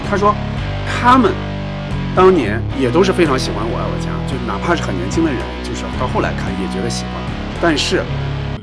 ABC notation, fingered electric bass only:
X:1
M:4/4
L:1/16
Q:1/4=56
K:C#m
V:1 name="Fingered electric bass" clef=bass
C,,,2 =G,,,4- G,,, F,,, C,,, C,,, B,,,2 E,,,4 | B,,,3 B,,,3 C,,,2 B,,,3 C,,, E,,,2 C,,,2 |]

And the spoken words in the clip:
他说，他们当年也都是非常喜欢《我爱我家》，就哪怕是很年轻的人，就是到后来看也觉得喜欢。但是